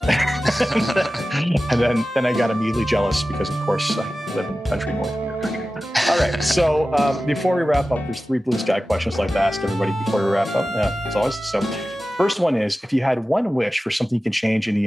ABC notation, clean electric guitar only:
X:1
M:4/4
L:1/16
Q:"Swing 16ths" 1/4=78
K:Dmix
V:1 name="Clean electric guitar"
[F,A,CF] [F,A,CF] z4 [F,A,CF] z2 [F,A,CF] z2 [F,A,CF] z2 [A,CF] | z [F,A,CF] z4 [F,A,CF] z2 [F,A,CF] z2 [F,A,CF] z2 [A,CF] | z [F,A,CF] z4 [F,A,CF] z2 [F,A,CF] z2 [F,A,CF] z2 [A,CF] | [E,A,^CG] [E,A,CG] z4 [E,A,CG] z2 [E,A,CG] z2 [E,A,CG] z2 [A,CG] |]